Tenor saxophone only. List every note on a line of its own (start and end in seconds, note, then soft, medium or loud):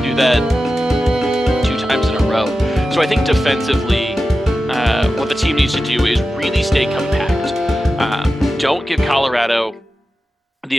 0.00 0.53 A#3 loud
0.52 1.66 B3 loud
1.64 2.23 A3 medium
2.21 2.78 G3 medium
2.76 3.34 F#3 medium
3.33 3.89 A3 medium
3.90 4.42 G3 medium
4.46 4.75 A3 medium
4.73 5.05 A#3 medium
5.03 5.89 A3 medium
6.16 7.31 G3 loud
7.29 8.14 F3 loud
8.42 8.57 D3 medium
8.98 9.24 D3 medium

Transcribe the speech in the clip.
do that two times in a row. So I think defensively, uh, what the team needs to do is really stay compact. Uh, don't give Colorado the